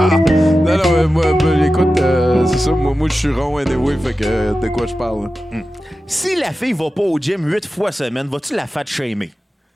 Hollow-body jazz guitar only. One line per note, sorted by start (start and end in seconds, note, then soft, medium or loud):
0.26 0.61 D#3 soft
0.26 0.62 A3 soft
0.26 0.62 C4 medium
1.79 1.95 E3 medium
1.79 1.95 G3 medium
1.79 1.96 D4 medium
1.79 1.96 F#4 medium
2.34 2.51 G3 medium
2.34 2.51 C#4 medium
2.34 2.51 E4 medium
3.66 4.01 F#3 medium
3.66 4.01 C#4 medium
3.66 4.01 E4 medium
3.66 4.02 A4 medium
5.91 6.27 E3 medium
5.91 6.27 G3 medium
5.91 6.27 D4 medium
5.91 6.28 F#4 medium
8.01 8.17 G3 medium
8.01 8.17 C#4 medium
8.01 8.18 E4 medium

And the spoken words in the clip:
non, non, mais moi, ben, écoute, euh, c'est ça. Moi, moi je suis rond anyway, fait que euh, de quoi je parle? là? Si la fille va pas au gym huit fois semaine, vas-tu la fat shamer?